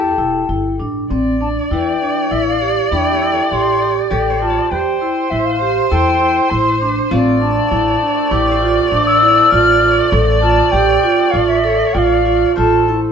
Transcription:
Already playing: E2 E4 G4 A4 A5
0.18 E1 E4
0.49 G1 E4
0.80 A1 D4
1.10 A1 C4 D5
1.41 D4 A5
1.71 E2 E3 E4 G5
2.02 D4
2.31 A1 E4 E5
2.47 F5
2.61 G4
2.92 E2 D4 E4 G5
3.12 G4
3.22 E4
3.32 A4
3.51 A1 G4 C6
3.82 G4
4.11 A1 G4 A4
4.30 C5
4.41 F4 A5
4.50 D5
4.71 E2 G4 C5 G5
5.01 E4
5.30 A1 E4 E5
5.45 F5
5.61 G4
5.90 E2 E4 A4 G5
6.10 C5
6.21 E4
6.50 A1 E4 C6
6.81 D4
7.11 A1 D3 F3 A3 C4 F4 D5
7.41 D4 A5
7.71 A1 E4
8.02 D4
8.31 A1 E4 G4 D6
8.52 C5
8.62 F4
8.92 A1 D4 D6
9.07 E6
9.22 E4
9.51 A1 F4 F6
9.82 F4
10.12 A1 A4
10.41 F4 A5
10.72 A1 G4 G5
11.03 F4
11.31 A1 F4 F5
11.47 E5
11.64 A4
11.94 A1 F4 G5
11.98 F5
12.25 F4
12.56 A1 F4 A4 C5 A5
12.88 E4

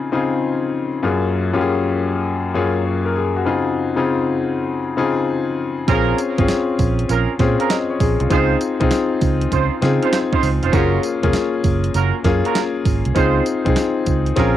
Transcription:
Already playing: C#3 C4 D#4 F4 G#4
0.12 C#3 C4 D#4 F4 G#4
1.03 F#2 A#3 C#4 F4 G#4
1.53 F#2 A#3 C#4 F4 G4
1.61 G#4
2.54 F#2 A#3 C#4 F4 G#4
2.85 C#5
3.06 A#4
3.16 G#4
3.36 F#4
3.45 C#3 C4 D#4 F4 G#4
3.96 C#3 C4 D#4 F4 G#4
4.97 C#3 C4 D#4 F4 G#4
5.88 A#1 C4 C#4 F4 G#4 A#4, kick, closed hi-hat, tambourine
6.18 closed hi-hat, tambourine
6.38 G#1 C4 C#4 F4 G#4, kick, closed hi-hat
6.48 snare, clap, closed hi-hat, tambourine
6.79 A#1, kick, open hi-hat, tambourine
6.99 closed hi-hat
7.09 A#1 C#4 F4 G#4 A#4, closed hi-hat, tambourine
7.39 A#2 C4 C#4 F4 G#4, kick, snare, closed hi-hat
7.59 C#4 F4 G#4 A#4, closed hi-hat
7.70 D#5, snare, clap, closed hi-hat, tambourine
7.90 C#5
8.00 A#1 G#4, kick, open hi-hat, tambourine
8.20 C2 F4, closed hi-hat
8.30 C#2 C4 C#4 D#4 F4 G#4 C5, kick, closed hi-hat, tambourine
8.61 closed hi-hat, tambourine
8.80 C2 C4 D#4 F4 G#4, kick, closed hi-hat
8.91 snare, clap, closed hi-hat, tambourine
9.21 C#2, kick, open hi-hat, tambourine
9.41 closed hi-hat
9.52 C#2 C#4 D#4 F4 C5, kick, closed hi-hat, tambourine
9.82 C#3 C4 D#4 F4 G#4, snare, closed hi-hat
10.02 C#4 D#4 F4 C5, closed hi-hat
10.13 snare, clap, closed hi-hat, tambourine
10.32 C#4 D#4 F4 C5, kick
10.43 C#2, open hi-hat, tambourine
10.62 F1 C#4 D#4 F4 C5, closed hi-hat
10.73 F#1 A#3 C#4 F4 F#4 G#4 A#4, kick, closed hi-hat, tambourine
11.03 closed hi-hat, tambourine
11.23 F1 A#3 C#4 F4 G#4, kick, closed hi-hat
11.33 snare, clap, closed hi-hat, tambourine
11.64 F#1, kick, open hi-hat, tambourine
11.84 closed hi-hat
11.94 F#1 C#4 F4 F#4 A#4, closed hi-hat, tambourine
12.24 F#2 A#3 C#4 F4 G#4, kick, snare, closed hi-hat
12.44 C#4 F4 F#4 A#4, closed hi-hat
12.55 snare, clap, closed hi-hat, tambourine
12.85 G#1, kick, open hi-hat, tambourine
13.05 C2, closed hi-hat
13.15 C#2 C4 C#4 D#4 F4 G#4 C5, kick, closed hi-hat, tambourine
13.46 closed hi-hat, tambourine
13.65 C2 C4 D#4 F4 G#4, kick, closed hi-hat
13.76 snare, clap, closed hi-hat, tambourine
14.06 C#2, kick, closed hi-hat, tambourine
14.26 closed hi-hat
14.36 A#1 C4 C#4 F4 G#4 A#4, kick, snare, closed hi-hat

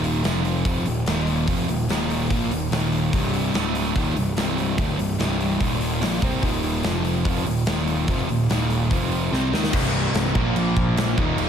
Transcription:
Already playing: D#1 D#2 A#2 D#3
0.04 open hi-hat
0.24 F1 F2 C3 F3, snare, open hi-hat
0.45 open hi-hat
0.65 F1 F2 C3 F3, kick, open hi-hat
0.85 D#1 D#2 A#2, open hi-hat
1.06 D#1 D#2 A#2 D#3, snare, open hi-hat
1.27 open hi-hat
1.48 F1 F2 C3 F3, kick, open hi-hat
1.68 D#1 D#2 A#2, open hi-hat
1.89 D#1 D#2 A#2 D#3, snare, open hi-hat
2.10 open hi-hat
2.30 A#1 A#2 F3 A#3, kick, open hi-hat
2.50 D#1 D#2 A#2, open hi-hat
2.71 D#1 D#2 A#2 D#3, snare, open hi-hat
2.92 open hi-hat
3.13 C1 C2 G2 C3, kick, open hi-hat
3.34 open hi-hat
3.54 D1 D2 A2 D3, snare, open hi-hat
3.75 open hi-hat
3.96 D#1 D#2 A#2 D#3, kick, open hi-hat
4.16 C1 C2 G2, open hi-hat
4.36 C1 C2 G2 C3, snare, open hi-hat
4.58 open hi-hat
4.78 D1 D2 A2 D3, kick, open hi-hat
4.98 C1 C2 G2, open hi-hat
5.19 C1 C2 G2 C3, snare, open hi-hat
5.41 open hi-hat
5.60 D#1 D#2 A#2 D#3, kick, open hi-hat
5.81 open hi-hat
6.02 A#1 A#2 F3 A#3, snare, open hi-hat
6.22 C2 C3 G3 C4, kick, open hi-hat
6.42 D#1 D#2 A#2 D#3, kick, open hi-hat
6.63 open hi-hat
6.83 F1 F2 C3 F3, snare, open hi-hat
7.04 open hi-hat
7.25 F1 F2 C3 F3, kick, open hi-hat
7.46 D#1 D#2 A#2, open hi-hat
7.66 D#1 D#2 A#2 D#3, snare, open hi-hat
7.88 open hi-hat
8.08 F1 F2 C3 F3, kick, open hi-hat
8.29 D#1 D#2 A#2, open hi-hat
8.50 D#1 D#2 A#2 D#3, snare, open hi-hat
8.70 open hi-hat
8.91 F1 F2 C3 F3, kick, open hi-hat
9.12 open hi-hat
9.32 C2 C3 G3 C4, snare
9.52 D#2 D#3 A#3 D#4, snare
9.64 snare
9.72 C1 C2 G2 C3, kick, crash
10.14 C1, snare, crash
10.35 A#1 A#2 F3 A#3, kick
10.56 A#1, crash
10.76 A#1, kick
10.97 A#1 A#2 F3 A#3, snare, crash
11.17 D#1 D#2 A#2 D#3, kick
11.38 D#1, crash

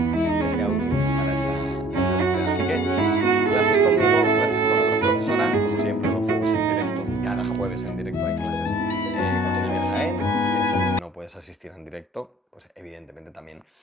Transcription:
Already playing: E2 B3
0.01 E4
0.13 G#3 E4
0.27 D#4 E4
0.39 C#4 G#4
0.53 B3 E4
0.66 A3 F#4
0.79 B3 E4
0.91 C#2 C#4
1.05 E4
1.18 C#4
1.32 E4
1.44 G#4
1.57 E4
1.70 F#4
1.83 E4
1.94 F#2 C#4 F#5
2.08 F#4
2.21 C#4 F#4
2.33 E4 F#4
2.46 D#4 A4
2.59 C#4 F#4
2.72 B3 G#4
2.85 C#4 F#4
2.98 G#2 E4
3.11 E4
3.23 B3 F#4
3.37 E4
3.49 G#4 A4 E5
3.62 E4
3.74 F#4 G#4
3.88 E4
4.00 A2 F#4
4.12 E4
4.24 C#4 A4 E5
4.37 E4
4.50 F#4 A4
4.64 E4
4.77 F#4 E5
4.89 E4
5.02 A2 B4
5.15 D#4
5.27 B3 F#4 D#5
5.40 D#4
5.53 G#2 G#4
5.66 E4
5.78 B3 E5
5.91 E4
6.03 A2 C#4
6.16 E4
6.29 A3 F#4 E5
6.42 E4
6.55 A2 D#4
6.68 F#4
6.80 F#3 C#4 F#5
6.95 F#4
7.07 B1 B3
7.21 F#4
7.34 F#3 F#5
7.47 F#4
7.61 B1
7.74 F#4
7.87 F#3 D#5
8.00 F#4
8.12 E2 E5
8.26 G#3
8.39 E4 G#5
8.53 B4
8.65 G#2 E4 A5
8.79 B3
8.90 E4 B5
9.06 B4
9.16 F#2 F#4 A5
9.31 B3
9.43 D#4 A5
9.56 B4
9.69 D#4 C#5 G#5
9.83 B4
9.95 B3 F#5
10.09 D#4
10.20 G#2 B4 G#5
10.34 B3
10.46 E4
10.60 B4
10.73 F#2
10.85 B3

